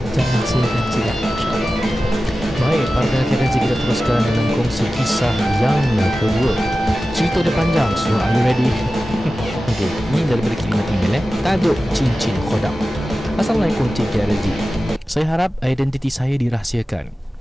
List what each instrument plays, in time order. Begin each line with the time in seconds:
0.02 picked electric bass E1, snare
0.18 picked electric bass A1, distorted electric guitar A2 E3 A3, overdriven electric guitar C5, kick, crash
0.33 picked electric bass A1, snare
0.42 overdriven electric guitar D5
0.49 picked electric bass A1, kick, ride
0.62 picked electric bass A1, distorted electric guitar E3 A3, overdriven electric guitar E5, snare
0.67 distorted electric guitar A2, kick
0.78 picked electric bass A1, kick, ride
0.92 picked electric bass E2, snare
1.02 overdriven electric guitar F5
1.08 picked electric bass A1, distorted electric guitar A2 E3 A3, kick, ride
1.23 picked electric bass A1, overdriven electric guitar E5, snare
1.30 kick
1.38 picked electric bass A1, distorted electric guitar A2 E3 A3, kick, ride
1.52 picked electric bass A1, snare
1.61 overdriven electric guitar D5
1.67 picked electric bass A1, kick, ride
1.76 overdriven electric guitar B4
1.82 picked electric bass A1, distorted electric guitar A2 E3 A3, overdriven electric guitar C5, snare
1.90 kick
1.97 picked electric bass A1, kick, ride
2.12 snare
2.26 picked electric bass A1, distorted electric guitar A2 E3, kick, ride
2.30 distorted electric guitar A3
2.42 picked electric bass C#2, snare
2.49 kick
2.56 picked electric bass D2, distorted electric guitar D3 A3 D4, overdriven electric guitar D5, kick, ride
2.71 picked electric bass D2, snare
2.78 overdriven electric guitar E5
2.87 picked electric bass D2, kick, ride
3.01 picked electric bass D2, distorted electric guitar D3 A3 D4, overdriven electric guitar F5, snare
3.09 kick
3.16 picked electric bass D2, kick, ride
3.30 picked electric bass A2, snare
3.40 overdriven electric guitar G5
3.44 picked electric bass D2, distorted electric guitar D3 A3 D4, kick, ride
3.61 picked electric bass D2, overdriven electric guitar F5, snare
3.68 kick
3.74 picked electric bass D2, distorted electric guitar D3 A3 D4, kick, ride
3.90 picked electric bass D2, snare
4.01 overdriven electric guitar E5
4.05 picked electric bass D2, kick, ride
4.20 picked electric bass D2, distorted electric guitar D3 A3 D4, snare
4.24 overdriven electric guitar D5, kick
4.35 picked electric bass D2, kick, ride
4.49 snare
4.63 picked electric bass G#1, distorted electric guitar D3 A3 D4, kick, ride
4.79 picked electric bass A1, distorted electric guitar A2 E3 A3, snare
4.87 kick
4.94 picked electric bass A1, overdriven electric guitar E5, kick, crash
5.09 picked electric bass A1, snare
5.19 distorted electric guitar A2, overdriven electric guitar F5
5.24 picked electric bass A1, distorted electric guitar E3 A3, kick, ride
5.39 picked electric bass A1, overdriven electric guitar G5, snare
5.46 kick
5.53 picked electric bass A1, kick, ride
5.68 picked electric bass E2, distorted electric guitar A2 E3 A3, snare
5.77 overdriven electric guitar A5
5.84 picked electric bass A1, kick, ride
5.98 picked electric bass A1, distorted electric guitar A2 E3 A3, overdriven electric guitar G5, snare
6.06 kick
6.13 picked electric bass A1, overdriven electric guitar E5, kick, ride
6.28 picked electric bass A1, snare
6.36 overdriven electric guitar F5
6.42 picked electric bass A1, distorted electric guitar A2 E3 A3, kick, ride
6.56 picked electric bass A1, overdriven electric guitar G5, snare
6.65 kick
6.72 picked electric bass A1, kick, ride
6.87 distorted electric guitar A2 E3 A3, snare
6.95 overdriven electric guitar A5
7.02 picked electric bass A1, kick, ride
7.16 picked electric bass A1, overdriven electric guitar G5, snare
7.24 kick
7.31 picked electric bass C2, distorted electric guitar C3 G3 C4, overdriven electric guitar C5, kick, ride
7.46 picked electric bass C2, snare
7.53 overdriven electric guitar D5
7.61 picked electric bass C2, kick, ride
7.75 picked electric bass C2, distorted electric guitar C3 G3 C4, overdriven electric guitar E5, snare
7.83 kick
7.90 picked electric bass C2, kick, ride
8.05 picked electric bass G2, overdriven electric guitar E5, snare
8.19 picked electric bass C2, distorted electric guitar C3 G3 C4, overdriven electric guitar G5, kick, ride
8.35 picked electric bass G1, snare
8.42 kick
8.48 picked electric bass A1, distorted electric guitar A2 E3 A3, overdriven electric guitar A5, kick, ride
8.65 picked electric bass A1, snare
8.79 picked electric bass A1, kick, ride
8.93 picked electric bass A1, distorted electric guitar A2 E3 A3, snare
9.01 kick
9.08 picked electric bass A1, kick, snare
9.24 high tom
9.38 picked electric bass A1, distorted electric guitar A2 E3 A3, kick, mid tom
9.53 picked electric bass A1, floor tom
9.68 picked electric bass A1, distorted electric guitar A2 E3 A3, kick, crash
9.83 picked electric bass A1, snare
9.98 picked electric bass A2, distorted electric guitar A2 E3, kick, crash
10.13 picked electric bass A1, snare
10.21 kick
10.28 picked electric bass A1, distorted electric guitar A2 E3, kick, crash
10.43 snare
10.58 picked electric bass A1, distorted electric guitar A2 E3, kick, crash
10.72 picked electric bass B1, snare
10.87 picked electric bass C2, distorted electric guitar C3 G3 C4, kick, crash
11.02 picked electric bass C2, snare
11.17 picked electric bass C3, distorted electric guitar C3 G3, kick, crash
11.32 picked electric bass C2, snare
11.39 kick
11.47 picked electric bass C2, distorted electric guitar C3 G3, kick, crash
11.62 snare
11.76 picked electric bass C2, distorted electric guitar C3 G3, kick, crash
11.91 picked electric bass D2, snare
12.05 picked electric bass D2, distorted electric guitar D3 A3 D4, kick, crash
12.21 picked electric bass D2, snare
12.35 distorted electric guitar D3 A3, picked electric bass D3, kick, crash
12.50 picked electric bass D2, snare
12.58 kick
12.65 picked electric bass D2, distorted electric guitar D3 A3, kick, crash
12.81 snare
12.95 picked electric bass D2, distorted electric guitar D3 A3, kick, crash
13.09 picked electric bass D2, snare
13.25 picked electric bass D2, distorted electric guitar D3 A3, kick, crash
13.40 picked electric bass D2, snare
13.54 picked electric bass D3, distorted electric guitar D3 A3, kick, crash
13.69 picked electric bass D2, snare
13.77 kick
13.85 picked electric bass D2, distorted electric guitar D3 A3, kick, crash
14.00 snare
14.14 picked electric bass D2, distorted electric guitar D3 A3, kick, crash
14.29 picked electric bass D2, snare
14.44 picked electric bass A1, distorted electric guitar A2 E3 A3, kick, crash
14.59 picked electric bass A1, snare
14.74 picked electric bass A2, distorted electric guitar A2 E3, kick, crash
14.89 picked electric bass A1, snare